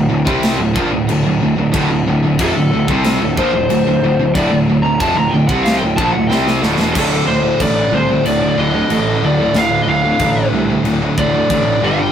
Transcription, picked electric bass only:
0.10 0.26 D1 medium
0.27 0.57 C2 medium
0.59 0.75 D1 medium
0.76 0.91 A#1 medium
0.93 1.08 D1 medium
1.08 1.24 D1 medium
1.25 1.40 D1 medium
1.42 1.56 D1 medium
1.57 1.73 D1 medium
1.74 1.89 D1 loud
1.90 2.05 D1 loud
2.06 2.22 D1 medium
2.23 2.38 D1 medium
2.39 2.54 F1 medium
2.55 2.71 D1 medium
2.73 2.87 D1 medium
2.88 3.18 C2 medium
3.21 3.36 D1 medium
3.38 3.53 A#1 loud
3.54 3.69 D1 medium
3.70 3.85 D1 medium
3.87 4.02 D1 medium
4.03 4.18 D1 medium
4.19 4.34 D1 medium
4.35 4.50 D1 loud
4.51 4.66 D1 medium
4.68 4.82 D1 medium
4.83 4.98 D1 medium
5.00 5.15 F1 medium
5.15 5.31 D1 medium
5.32 5.48 D1 medium
5.49 5.79 C2 loud
5.82 5.97 D1 medium
5.98 6.13 A#1 medium
6.14 6.29 D1 medium
6.30 6.61 C2 medium
6.62 6.77 D1 loud
6.78 6.94 E1 loud
6.95 7.19 D1 medium
7.28 7.52 D1 medium
7.60 7.84 A1 medium
7.92 8.17 C2 loud
8.25 8.49 D1 medium
8.58 8.82 D1 medium
8.91 9.14 A1 medium
9.22 9.47 D1 loud
9.54 9.79 D1 loud
9.87 10.12 D1 medium
10.20 10.44 A1 medium
10.52 10.76 C2 medium
10.84 11.08 D1 medium
11.18 11.42 D1 medium
11.49 11.74 A1 medium
11.82 12.06 G1 loud

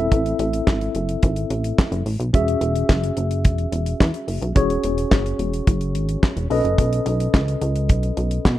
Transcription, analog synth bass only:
0.12 0.34 A1 loud
0.39 0.61 A1 medium
0.67 0.89 G#1 medium
0.95 1.17 F#1 medium
1.23 1.45 G#1 loud
1.50 1.72 A1 medium
1.92 2.03 F#1 medium
2.06 2.17 A1 medium
2.20 2.31 B1 medium
2.34 2.56 E1 loud
2.61 2.83 E1 loud
2.89 3.11 F#1 medium
3.17 3.46 F#1 medium
3.45 3.67 E1 loud
3.72 3.95 E1 medium
4.00 4.11 E2 medium
4.28 4.39 F#1 medium
4.42 4.53 B1 medium
4.56 4.78 E1 loud
4.84 5.06 E1 medium
5.11 5.34 F#1 loud
5.39 5.61 E1 medium
5.67 5.96 F#1 medium
5.95 6.17 G#1 loud
6.36 6.48 E1 medium
6.50 6.62 B1 medium
6.64 6.75 F#1 medium
6.78 7.00 B1 loud
7.06 7.28 B1 loud
7.34 7.56 C#2 medium
7.62 7.91 C#2 medium
7.90 8.12 B1 loud
8.17 8.39 B1 medium
8.45 8.56 B2 medium

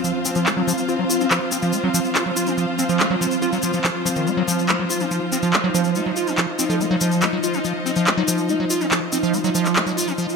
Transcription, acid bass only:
0.04 0.13 F3 medium
0.25 0.31 C4 medium
0.36 0.48 F3 loud
0.46 0.52 A3 medium
0.57 0.63 F#3 loud
0.67 0.73 F3 loud
0.89 0.97 F4 loud
0.99 1.05 F#3 medium
1.10 1.22 F4 medium
1.20 1.26 C4 medium
1.31 1.39 F3 medium
1.52 1.58 C4 medium
1.62 1.75 F3 loud
1.73 1.79 A3 medium
1.84 1.89 F#3 loud
1.94 2.00 F3 loud
2.15 2.24 F4 loud
2.26 2.32 F#3 medium
2.36 2.48 F4 medium
2.47 2.53 C4 medium
2.58 2.66 F3 medium
2.79 2.84 C4 medium
2.89 3.01 F3 loud
3.00 3.06 A3 medium
3.10 3.16 F#3 loud
3.21 3.27 F3 medium
3.42 3.51 F4 loud
3.53 3.58 F#3 medium
3.63 3.72 F3 medium
3.74 3.80 F3 medium
3.84 3.90 F3 medium
4.05 4.09 F3 loud
4.16 4.28 D#3 medium
4.27 4.32 A3 medium
4.37 4.43 F#3 loud
4.48 4.70 F3 loud
4.69 4.75 A3 loud
4.79 4.85 F#3 medium
4.90 5.02 F4 medium
5.00 5.06 C4 medium
5.11 5.20 F3 medium
5.32 5.38 C4 medium
5.43 5.55 F3 loud
5.53 5.59 A3 medium
5.64 5.70 F#3 loud
5.74 5.97 F3 loud
5.96 6.01 A3 loud
6.06 6.12 F#3 medium
6.17 6.29 F4 medium
6.27 6.33 C4 medium
6.38 6.46 F3 medium
6.59 6.65 C4 medium
6.70 6.82 F3 loud
6.80 6.86 A3 medium
6.91 6.96 F#3 loud
7.01 7.24 F3 loud
7.22 7.28 A3 loud
7.33 7.39 F#3 medium
7.43 7.56 F4 medium
7.54 7.60 C4 medium
7.65 7.73 F3 medium
7.86 7.92 C4 medium
7.96 8.08 F3 loud
8.07 8.13 A3 medium
8.17 8.23 F#3 loud
8.28 8.51 F3 medium
8.49 8.55 A3 loud
8.60 8.65 F#3 medium
8.70 8.82 F4 medium
8.81 8.87 C4 medium
8.91 9.00 F3 medium
9.12 9.18 C4 medium
9.23 9.35 F3 loud
9.34 9.39 A3 medium
9.44 9.50 F#3 loud
9.55 9.77 F3 loud
9.76 9.82 A3 loud
9.86 9.92 F#3 medium
9.97 10.09 F4 medium
10.08 10.13 C4 medium
10.18 10.27 F3 medium

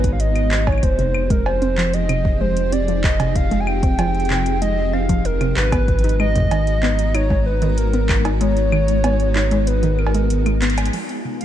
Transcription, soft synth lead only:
0.00 0.11 B4 medium
0.13 0.21 F5 medium
0.20 0.69 D#5 loud
0.67 0.84 C#5 medium
0.83 1.32 C5 loud
1.30 1.46 A#4 medium
1.46 1.95 C5 loud
1.93 2.40 D#5 loud
2.41 2.74 C5 medium
2.72 3.03 D5 loud
3.04 3.37 D#5 loud
3.36 3.62 F5 loud
3.60 3.69 G#5 medium
3.67 4.61 G5 loud
4.62 4.95 D#5 loud
4.93 5.27 F5 loud
5.25 5.56 A#4 loud
5.57 6.16 B4 loud
6.20 7.16 D#5 loud
7.15 7.45 C#5 loud
7.46 7.79 B4 medium
7.78 8.25 A#4 medium
8.41 9.69 C#5 loud
9.67 10.00 B4 loud
9.99 10.62 A#4 medium

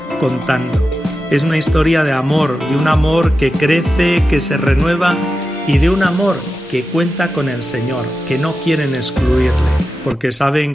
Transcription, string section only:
0.00 1.67 F3 medium
0.00 2.61 D4 medium
0.00 0.18 A4 medium
0.00 2.68 C5 medium
0.00 4.17 E5 medium
1.66 5.18 C4 medium
1.81 6.67 G4 medium
2.16 4.17 A4 medium
4.16 6.67 D4 medium
4.45 6.67 A#4 medium
4.98 6.67 F5 medium

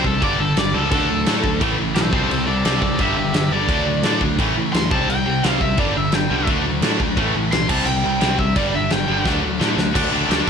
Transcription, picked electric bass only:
0.00 0.20 C2 medium
0.22 0.38 G1 medium
0.39 0.55 G1 medium
0.57 0.73 G1 medium
0.73 0.90 C#2 medium
0.92 1.24 D2 loud
1.27 1.43 A2 medium
1.44 1.60 D2 medium
1.61 1.77 A1 medium
1.79 1.95 A1 medium
1.96 2.12 B1 medium
2.12 2.29 C2 loud
2.30 2.47 C2 medium
2.47 2.64 C2 medium
2.65 2.98 C2 medium
2.99 3.16 G1 medium
3.17 3.34 G1 medium
3.34 3.51 G1 medium
3.51 3.68 G1 medium
3.68 4.02 D2 medium
4.02 4.20 A2 medium
4.21 4.38 D2 medium
4.38 4.55 A1 medium
4.56 4.72 A1 medium
4.75 4.91 D2 medium
4.91 5.07 C2 loud
5.08 5.25 C2 medium
5.27 5.43 C2 medium
5.45 5.77 C2 medium
5.78 5.94 G1 medium
5.96 6.12 G1 medium
6.13 6.29 G1 medium
6.30 6.47 C2 medium
6.48 6.81 D2 loud
6.82 6.99 A2 medium
7.00 7.16 D2 medium
7.17 7.33 A1 loud
7.35 7.52 A1 loud
7.53 7.69 B1 medium
7.69 7.86 C2 loud
7.88 8.04 C2 medium
8.06 8.21 C2 medium
8.23 8.55 C2 loud
8.56 8.73 G1 loud
8.75 8.91 G1 loud
8.92 9.08 G1 loud
9.08 9.27 G1 loud
9.25 9.59 D2 medium
9.61 9.76 A2 loud
9.77 9.94 D2 medium
9.95 10.07 D2 medium
10.11 10.23 D2 medium
10.29 10.41 D2 medium

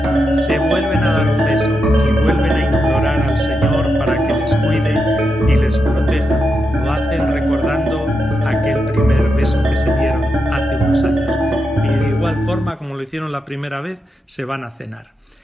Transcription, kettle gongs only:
0.00 0.92 C#2 medium
0.04 1.34 C#4 medium
0.49 0.57 D4 soft
0.94 2.24 A2 medium
1.39 1.47 D4 soft
1.83 3.13 A4 medium
1.88 4.50 C#2 medium
2.28 2.36 D4 soft
3.17 3.25 D4 soft
3.62 4.92 C#4 soft
4.07 4.15 D4 soft
4.51 5.81 A2 medium
4.97 5.04 D4 soft
5.40 6.70 A4 medium
5.45 8.07 C#2 medium
5.85 5.93 D4 soft
6.75 6.83 D4 soft
7.19 8.49 C#4 medium
8.08 9.38 A2 medium
8.53 8.61 D4 soft
8.97 10.30 A4 medium
9.02 11.75 C#2 medium
9.42 9.50 D4 soft
10.34 10.42 D4 soft
10.81 12.22 C#4 medium
11.29 11.37 D4 soft
11.77 12.71 A2 medium
12.25 12.33 D4 soft

